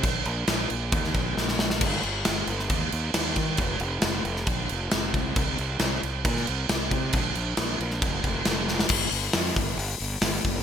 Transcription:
<<
  \new Staff \with { instrumentName = "Fingered electric bass" } { \clef bass \time 4/4 \key f \mixolydian \tempo 4 = 135 bes,,8 bes,,8 bes,,8 bes,,8 ees,8 bes,,8 bes,,4 | g,,8 g,,8 g,,8 g,,8 ees,8 ees,8 ees,8 ees8 | f,,8 f,,8 f,,8 f,,8 bes,,8 f,,8 f,,8 c,8 | c,8 c,8 c,8 c,8 bes,8 c,8 c,8 c8 |
bes,,8 bes,,8 bes,,8 bes,,8 f,,8 f,,8 f,,4 | \key c \mixolydian g,,8 g,,8 f,8 g,,8 g,,8 g,,8 g,,8 g,,8 | }
  \new DrumStaff \with { instrumentName = "Drums" } \drummode { \time 4/4 <cymc bd>8 cymc8 <cymc sn>8 cymc8 <cymc bd>16 sn16 <cymc bd>8 sn16 sn16 sn16 sn16 | <cymc bd>8 cymc8 <cymc sn>8 cymc16 sn16 <cymc bd>8 cymc8 <cymc sn>8 <cymc bd>8 | <cymc bd>8 cymc8 <cymc sn>8 cymc16 sn16 <cymc bd>8 cymc8 <cymc sn>8 <cymc bd>8 | <cymc bd>8 cymc8 <cymc sn>8 cymc8 <cymc bd>16 sn16 cymc8 <cymc sn>8 <cymc bd>8 |
<cymc bd>8 cymc8 <cymc sn>8 cymc16 sn16 <cymc bd>8 <cymc bd>8 <cymc sn>8 sn16 sn16 | <cymc bd>8 hho8 <hho sn>8 <hho bd>8 hho8 hho8 <hho sn>8 <hho bd>8 | }
>>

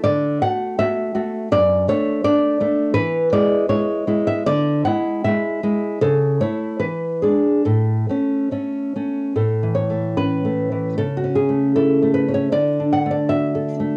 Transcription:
\new Staff \with { instrumentName = "Nylon-string guitar" } { \time 2/4 \key a \major \tempo 4 = 78 << { d''8 fis''8 e''4 | d''8 cis''8 d''4 | b'8 d''8 cis''8. e''16 | d''8 fis''8 e''4 |
a'8 cis''8 b'8 gis'8 | a'4 r4 | a'8 cis''8 b'4 | a'16 fis'16 gis'8 a'8 b'16 cis''16 |
d''8 fis''16 d''16 e''4 | } \\ { d8 <a fis'>8 <a fis'>8 <a fis'>8 | fis,8 <a d'>8 <a d'>8 <a d'>8 | e8 <gis e'>8 <gis e'>8 <gis e'>8 | d8 <gis e'>8 <gis e'>8 <gis e'>8 |
cis8 <a e'>8 e8 <gis d'>8 | a,8 <a cis'>8 <a cis'>8 <a cis'>8 | \tuplet 3/2 { a,8 e8 a8 cis'8 a8 e8 } | \tuplet 3/2 { cis8 cis'8 a8 e'8 a8 cis'8 } |
\tuplet 3/2 { d8 d'8 a8 fis'8 a'8 a8 } | } >> }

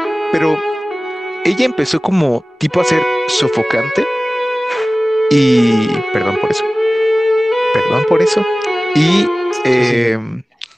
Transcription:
\new Staff \with { instrumentName = "Viola" } { \time 3/4 \key fis \minor \tempo 4 = 75 gis'4 fis'4 r4 | <fis' b'>8. a'16 cis''8 b'4 a'8~ | a'8 gis'8 fis'8 gis'8 a'4 | \tuplet 3/2 { b'4 a'8 } gis'8 fis'8 eis'8 gis'8 | }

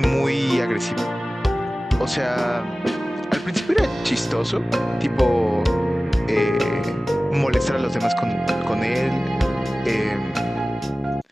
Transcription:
<<
  \new Staff \with { instrumentName = "Grand piano" } { \time 4/4 \key bes \dorian \tempo 4 = 64 bes'8 f'4 g'2 r8 | r4. c''8 bes'8. aes'8. bes'8 | c''8 f''4. r2 | }
  \new Staff \with { instrumentName = "Felt piano" } { \time 4/4 \key bes \dorian <f bes d' bes'>4 <f bes d' bes'>4 <f bes ees' g'>8 <f bes ees' g'>8 <f bes ees' g'>4 | <bes des' f' c''>4 <bes des' f' c''>4 <bes des' f' c''>4 <bes des' f' des''>4 | <aes c' f' c''>4 <aes c' f' c''>4 <aes c' f' c''>4 f''16 <f'' aes''>8 f''16 | }
  \new Staff \with { instrumentName = "Felt piano" } { \clef bass \time 4/4 \key bes \dorian <bes,, bes,>2 ees,2 | bes,4. r2 r8 | r1 | }
  \new Staff \with { instrumentName = "String section" } { \clef bass \time 4/4 \key bes \dorian <bes, f d'>2 <g ees'>2 | <des bes>1 | <f aes'>1 | }
  \new Staff \with { instrumentName = "Tuba" } { \clef bass \time 4/4 \key bes \dorian r1 | bes,,8. bes,,8. f,4 bes,,4 g,,8 | f,,8 r16 f,,8. c,4. bes,,8 des,8 | }
  \new DrumStaff \with { instrumentName = "Drums" } \drummode { \time 4/4 <hh bd>8 hh8 hh8 <hh bd>8 <hh bd>8 hh8 sn8 sn16 sn16 | <cymc bd>8 hh8 <hh ss>8 <hh bd>8 <hh bd>8 <hh bd>8 <hh ss>16 hh16 hh8 | <hh bd>8 hh8 <hh ss>8 hh8 <hh bd>16 hh16 hh8 <hh ss>8 hh8 | }
>>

